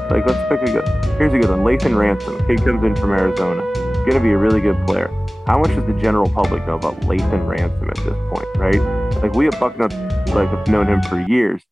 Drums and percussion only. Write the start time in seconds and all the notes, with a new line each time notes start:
0.10 kick
0.28 snare, closed hi-hat
0.67 closed hi-hat
0.86 kick, closed hi-hat
1.03 kick, closed hi-hat
1.42 kick, closed hi-hat
1.80 snare, closed hi-hat
2.20 open hi-hat
2.39 kick
2.57 kick, closed hi-hat
2.96 kick, closed hi-hat
3.18 closed hi-hat
3.37 cross-stick, closed hi-hat
3.75 closed hi-hat
3.94 kick, closed hi-hat
4.11 closed hi-hat
4.50 kick, closed hi-hat
4.88 cross-stick, closed hi-hat
5.28 closed hi-hat
5.47 kick
5.64 kick, closed hi-hat
6.04 closed hi-hat
6.25 kick, closed hi-hat
6.44 cross-stick, closed hi-hat
6.82 closed hi-hat
7.02 kick, closed hi-hat
7.18 kick, closed hi-hat
7.58 kick, closed hi-hat
7.96 cross-stick, closed hi-hat
8.36 closed hi-hat
8.55 kick
8.73 kick, closed hi-hat
9.11 kick, closed hi-hat
9.34 closed hi-hat
9.52 cross-stick, closed hi-hat
9.90 closed hi-hat
10.10 kick, closed hi-hat
10.27 closed hi-hat
10.66 kick, closed hi-hat
11.03 cross-stick, closed hi-hat